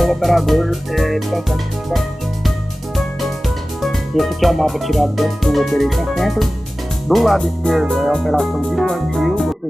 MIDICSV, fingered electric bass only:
0, 0, Header, 1, 2, 480
1, 0, Start_track
1, 0, Tempo, 494234
1, 1428, Time_signature, 4, 2, 24, 8
1, 9248, End_track
2, 0, Start_track
2, 0, Title_t, "Fingered electric bass"
2, 0, Program_c, 0, 33
2, 0, Note_on_c, 0, 30, 75
2, 148, Note_off_c, 0, 30, 0
2, 234, Note_on_c, 0, 32, 96
2, 712, Note_off_c, 0, 32, 0
2, 712, Note_on_c, 0, 30, 89
2, 895, Note_off_c, 0, 30, 0
2, 952, Note_on_c, 0, 44, 83
2, 1320, Note_off_c, 0, 44, 0
2, 1427, Note_on_c, 0, 32, 78
2, 1704, Note_off_c, 0, 32, 0
2, 1795, Note_on_c, 0, 30, 69
2, 2069, Note_off_c, 0, 30, 0
2, 2151, Note_on_c, 0, 32, 96
2, 2634, Note_off_c, 0, 32, 0
2, 2634, Note_on_c, 0, 30, 93
2, 2815, Note_off_c, 0, 30, 0
2, 2867, Note_on_c, 0, 30, 88
2, 3236, Note_off_c, 0, 30, 0
2, 3349, Note_on_c, 0, 28, 88
2, 3625, Note_off_c, 0, 28, 0
2, 3706, Note_on_c, 0, 37, 72
2, 3984, Note_off_c, 0, 37, 0
2, 4069, Note_on_c, 0, 28, 102
2, 4551, Note_off_c, 0, 28, 0
2, 4551, Note_on_c, 0, 37, 97
2, 4735, Note_off_c, 0, 37, 0
2, 4792, Note_on_c, 0, 44, 96
2, 5161, Note_off_c, 0, 44, 0
2, 5271, Note_on_c, 0, 37, 83
2, 5548, Note_off_c, 0, 37, 0
2, 5638, Note_on_c, 0, 35, 76
2, 5912, Note_off_c, 0, 35, 0
2, 5990, Note_on_c, 0, 34, 101
2, 6175, Note_off_c, 0, 34, 0
2, 6234, Note_on_c, 0, 35, 101
2, 6472, Note_off_c, 0, 35, 0
2, 6477, Note_on_c, 0, 35, 81
2, 6690, Note_off_c, 0, 35, 0
2, 6715, Note_on_c, 0, 37, 79
2, 6929, Note_off_c, 0, 37, 0
2, 6947, Note_on_c, 0, 39, 66
2, 7165, Note_off_c, 0, 39, 0
2, 7187, Note_on_c, 0, 40, 96
2, 7743, Note_off_c, 0, 40, 0
2, 7911, Note_on_c, 0, 40, 105
2, 8557, Note_off_c, 0, 40, 0
2, 8748, Note_on_c, 0, 39, 85
2, 9025, Note_off_c, 0, 39, 0
2, 9109, Note_on_c, 0, 40, 95
2, 9248, Note_off_c, 0, 40, 0
2, 9248, End_track
0, 0, End_of_file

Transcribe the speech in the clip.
o operador é, plantando efetivamente. Esse aqui é o mapa tirado dentro do Operation Center. Do lado esquerdo é a operação de plantio. Você